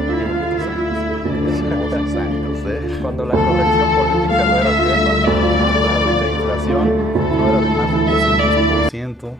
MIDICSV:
0, 0, Header, 1, 5, 480
1, 0, Start_track
1, 0, Key_signature, -1, "minor"
1, 0, Tempo, 678733
1, 912, Time_signature, 3, 2, 24, 8
1, 2359, Tempo, 639659
1, 4759, Tempo, 619835
1, 6583, End_track
2, 0, Start_track
2, 0, Title_t, "Violin section"
2, 0, Program_c, 0, 48
2, 0, Note_on_c, 0, 74, 58
2, 59, Note_on_c, 0, 76, 57
2, 72, Note_off_c, 0, 74, 0
2, 171, Note_on_c, 0, 77, 59
2, 183, Note_off_c, 0, 76, 0
2, 416, Note_off_c, 0, 77, 0
2, 420, Note_on_c, 0, 76, 55
2, 909, Note_off_c, 0, 76, 0
2, 913, Note_on_c, 0, 74, 54
2, 2124, Note_off_c, 0, 74, 0
2, 2358, Note_on_c, 0, 69, 106
2, 3054, Note_off_c, 0, 69, 0
2, 3084, Note_on_c, 0, 77, 100
2, 3324, Note_off_c, 0, 77, 0
2, 3330, Note_on_c, 0, 76, 102
2, 3800, Note_on_c, 0, 74, 104
2, 3807, Note_off_c, 0, 76, 0
2, 5001, Note_off_c, 0, 74, 0
2, 5251, Note_on_c, 0, 69, 98
2, 5932, Note_off_c, 0, 69, 0
2, 5955, Note_on_c, 0, 76, 104
2, 6197, Note_off_c, 0, 76, 0
2, 6199, Note_on_c, 0, 74, 94
2, 6583, Note_off_c, 0, 74, 0
2, 6583, End_track
3, 0, Start_track
3, 0, Title_t, "Upright piano"
3, 0, Program_c, 1, 0
3, 0, Control_c, 1, 64, 127
3, 0, Note_on_c, 1, 38, 55
3, 0, Note_on_c, 1, 57, 43
3, 0, Note_on_c, 1, 65, 43
3, 0, Note_on_c, 1, 69, 40
3, 62, Note_off_c, 1, 65, 0
3, 62, Note_on_c, 1, 65, 41
3, 180, Note_off_c, 1, 57, 0
3, 180, Note_on_c, 1, 57, 38
3, 210, Note_off_c, 1, 69, 0
3, 254, Note_off_c, 1, 65, 0
3, 289, Note_on_c, 1, 69, 40
3, 373, Note_off_c, 1, 57, 0
3, 532, Note_on_c, 1, 65, 37
3, 648, Note_on_c, 1, 57, 36
3, 681, Note_off_c, 1, 69, 0
3, 733, Note_off_c, 1, 65, 0
3, 770, Note_on_c, 1, 69, 34
3, 854, Note_off_c, 1, 57, 0
3, 872, Note_off_c, 1, 38, 0
3, 883, Note_on_c, 1, 38, 43
3, 903, Note_off_c, 1, 69, 0
3, 928, Control_c, 1, 64, 0
3, 1014, Note_on_c, 1, 65, 31
3, 1037, Control_c, 1, 64, 127
3, 1139, Note_on_c, 1, 57, 36
3, 1222, Note_off_c, 1, 65, 0
3, 1265, Note_on_c, 1, 69, 33
3, 1344, Note_off_c, 1, 57, 0
3, 1513, Note_on_c, 1, 65, 35
3, 1623, Note_on_c, 1, 57, 34
3, 1661, Note_off_c, 1, 69, 0
3, 1711, Note_off_c, 1, 65, 0
3, 1748, Note_on_c, 1, 69, 35
3, 1826, Note_off_c, 1, 57, 0
3, 1999, Note_on_c, 1, 65, 33
3, 2118, Note_on_c, 1, 57, 30
3, 2139, Note_off_c, 1, 69, 0
3, 2193, Note_off_c, 1, 65, 0
3, 2239, Note_on_c, 1, 69, 36
3, 2309, Note_off_c, 1, 57, 0
3, 2315, Note_off_c, 1, 38, 0
3, 2354, Note_on_c, 1, 38, 69
3, 2357, Note_off_c, 1, 69, 0
3, 2372, Control_c, 1, 64, 0
3, 2478, Note_on_c, 1, 65, 61
3, 2519, Control_c, 1, 64, 127
3, 2603, Note_on_c, 1, 57, 56
3, 2673, Note_off_c, 1, 65, 0
3, 2715, Note_on_c, 1, 69, 56
3, 2796, Note_off_c, 1, 57, 0
3, 2963, Note_on_c, 1, 65, 50
3, 3088, Note_on_c, 1, 57, 54
3, 3105, Note_off_c, 1, 69, 0
3, 3156, Note_off_c, 1, 65, 0
3, 3210, Note_on_c, 1, 69, 55
3, 3278, Note_off_c, 1, 57, 0
3, 3446, Note_on_c, 1, 65, 57
3, 3566, Note_on_c, 1, 57, 57
3, 3591, Note_off_c, 1, 69, 0
3, 3636, Note_off_c, 1, 65, 0
3, 3683, Note_on_c, 1, 69, 58
3, 3757, Note_off_c, 1, 57, 0
3, 3771, Note_off_c, 1, 38, 0
3, 3810, Note_on_c, 1, 38, 74
3, 3818, Control_c, 1, 64, 0
3, 3875, Note_off_c, 1, 69, 0
3, 3927, Note_on_c, 1, 65, 56
3, 3957, Control_c, 1, 64, 127
3, 4052, Note_on_c, 1, 57, 53
3, 4117, Note_off_c, 1, 65, 0
3, 4160, Note_on_c, 1, 69, 55
3, 4239, Note_off_c, 1, 57, 0
3, 4400, Note_on_c, 1, 65, 56
3, 4516, Note_on_c, 1, 57, 50
3, 4543, Note_off_c, 1, 69, 0
3, 4592, Note_off_c, 1, 65, 0
3, 4639, Note_on_c, 1, 69, 58
3, 4709, Note_off_c, 1, 57, 0
3, 4882, Note_on_c, 1, 65, 56
3, 5001, Note_on_c, 1, 57, 54
3, 5026, Note_off_c, 1, 69, 0
3, 5075, Note_off_c, 1, 65, 0
3, 5124, Note_on_c, 1, 69, 57
3, 5194, Note_off_c, 1, 57, 0
3, 5215, Note_off_c, 1, 38, 0
3, 5236, Note_on_c, 1, 38, 65
3, 5243, Note_off_c, 1, 69, 0
3, 5257, Control_c, 1, 64, 0
3, 5356, Note_on_c, 1, 64, 57
3, 5384, Control_c, 1, 64, 127
3, 5481, Note_on_c, 1, 57, 57
3, 5550, Note_off_c, 1, 64, 0
3, 5596, Note_on_c, 1, 69, 55
3, 5672, Note_off_c, 1, 57, 0
3, 5836, Note_on_c, 1, 64, 56
3, 5969, Note_on_c, 1, 57, 57
3, 5981, Note_off_c, 1, 69, 0
3, 6030, Note_off_c, 1, 64, 0
3, 6085, Note_on_c, 1, 69, 59
3, 6156, Note_off_c, 1, 57, 0
3, 6331, Note_on_c, 1, 64, 56
3, 6444, Note_on_c, 1, 57, 53
3, 6465, Note_off_c, 1, 69, 0
3, 6516, Note_off_c, 1, 64, 0
3, 6583, Note_off_c, 1, 38, 0
3, 6583, Note_off_c, 1, 57, 0
3, 6583, End_track
4, 0, Start_track
4, 0, Title_t, "Cello"
4, 0, Program_c, 2, 42
4, 0, Note_on_c, 2, 62, 72
4, 91, Note_on_c, 2, 64, 64
4, 102, Note_off_c, 2, 62, 0
4, 196, Note_on_c, 2, 65, 70
4, 207, Note_off_c, 2, 64, 0
4, 433, Note_on_c, 2, 64, 67
4, 443, Note_off_c, 2, 65, 0
4, 916, Note_off_c, 2, 64, 0
4, 922, Note_on_c, 2, 62, 55
4, 2104, Note_off_c, 2, 62, 0
4, 2359, Note_on_c, 2, 53, 68
4, 2595, Note_on_c, 2, 52, 67
4, 2606, Note_off_c, 2, 53, 0
4, 2844, Note_on_c, 2, 53, 71
4, 2855, Note_off_c, 2, 52, 0
4, 3075, Note_on_c, 2, 55, 77
4, 3086, Note_off_c, 2, 53, 0
4, 3321, Note_on_c, 2, 57, 70
4, 3332, Note_off_c, 2, 55, 0
4, 3569, Note_on_c, 2, 55, 69
4, 3580, Note_off_c, 2, 57, 0
4, 4285, Note_on_c, 2, 53, 69
4, 4296, Note_off_c, 2, 55, 0
4, 4511, Note_on_c, 2, 57, 78
4, 4522, Note_off_c, 2, 53, 0
4, 5708, Note_off_c, 2, 57, 0
4, 5713, Note_on_c, 2, 52, 79
4, 5967, Note_on_c, 2, 55, 77
4, 5979, Note_off_c, 2, 52, 0
4, 6206, Note_on_c, 2, 57, 71
4, 6218, Note_off_c, 2, 55, 0
4, 6442, Note_off_c, 2, 57, 0
4, 6447, Note_on_c, 2, 58, 66
4, 6583, Note_off_c, 2, 58, 0
4, 6583, End_track
5, 0, Start_track
5, 0, Title_t, "Double bass"
5, 0, Program_c, 3, 43
5, 0, Note_on_c, 3, 38, 66
5, 883, Note_off_c, 3, 38, 0
5, 914, Note_on_c, 3, 38, 47
5, 2331, Note_off_c, 3, 38, 0
5, 2356, Note_on_c, 3, 38, 74
5, 5210, Note_off_c, 3, 38, 0
5, 5249, Note_on_c, 3, 38, 78
5, 6583, Note_off_c, 3, 38, 0
5, 6583, End_track
0, 0, End_of_file